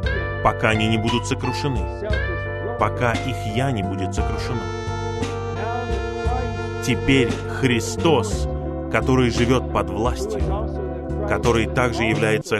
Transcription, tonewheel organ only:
\new Staff \with { instrumentName = "Tonewheel organ" } { \time 12/8 \key g \major \tempo 4. = 58 <b f' a'>1. | <bes f' a'>1. | <c' e' fis'>1. | }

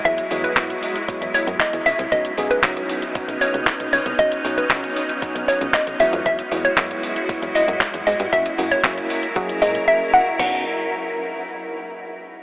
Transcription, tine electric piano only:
\new Staff \with { instrumentName = "Tine electric piano" } { \time 4/4 \key b \major \tempo 4 = 116 <fis gis b e' fis'>8 <fis gis b e' fis'>8 <fis gis b e' fis'>8. r16 <fis gis b e' fis'>4. r8 | <fis b cis' dis' fis'>8 <fis b cis' dis' gis'>8 <fis b cis' dis' fis'>8. r16 <fis b cis' dis' fis'>4. r8 | <fis b cis' dis' fis'>8 <fis b cis' dis' fis'>8 <fis b cis' dis' fis'>8. r16 <fis b cis' dis' fis'>4. <fis gis b e' fis'>8~ | <fis gis b e' fis'>8 <fis gis b e' fis'>8 <fis gis b e' fis'>8. r16 <fis gis b e' fis'>4. r8 |
<fis ais cis' e' fis'>8 <fis ais cis' e' fis'>8 <fis ais cis' e' fis'>8. r16 <fis ais cis' e' gis'>4. r8 | <b cis' dis' fis'>8 r2. r8 | }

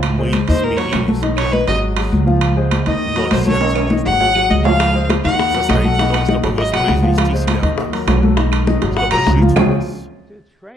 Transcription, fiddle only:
\new Staff \with { instrumentName = "Fiddle" } { \time 4/4 \key des \major \tempo 4 = 202 r4. c''8 bes'8 des''8 r4 | r8 des''8 ces''8 ees''8 r2 | r4. ees''4. c''8 des''8~ | des''4 r8 ges''4. ees''8 f''8~ |
f''4 r8 ges''4. ees''8 ges''8~ | ges''4 r4 ees''8 ges''8 r4 | r1 | r2 ges''8 bes''8 r4 |
r1 | }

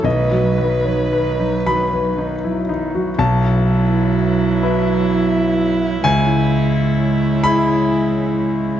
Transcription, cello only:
\new Staff \with { instrumentName = "Cello" } { \clef bass \time 6/8 \key b \mixolydian \tempo 4. = 42 dis16 fis16 dis16 fis16 dis16 fis16 dis16 fis16 dis16 fis16 dis16 fis16 | fis2. | gis2. | }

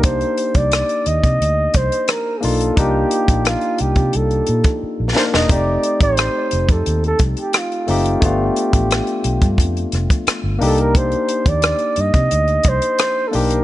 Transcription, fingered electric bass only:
\new Staff \with { instrumentName = "Fingered electric bass" } { \clef bass \time 4/4 \key c \dorian \tempo 4 = 88 c,8 r16 c,8 r16 ees,16 c16 d,8 c,16 r8. b,,8 | c,8 r16 bes,,8 r16 c,16 c16 c,8 bes,16 r8 bes,,16 r16 e,,16 | f,,8 r16 a,,8 r16 f,,16 f,16 ees,8 c,16 r8. fis,,8 | g,,8 r16 a,,8 r16 b,,16 g,16 f,8 f,,16 r8 g,,16 c,8~ |
c,8 r16 ees,8 r16 g,16 c16 d,8 c,16 r8. b,,8 | }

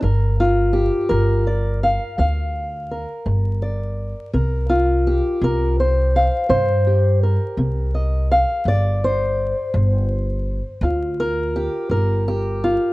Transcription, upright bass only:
\new Staff \with { instrumentName = "Upright bass" } { \clef bass \time 12/8 \key g \minor \tempo 4. = 56 g,,4. g,,4. d,4. g,,4. | c,4. c,4. g,4. c,4. | g,,4. g,,4. d,4. g,,4. | }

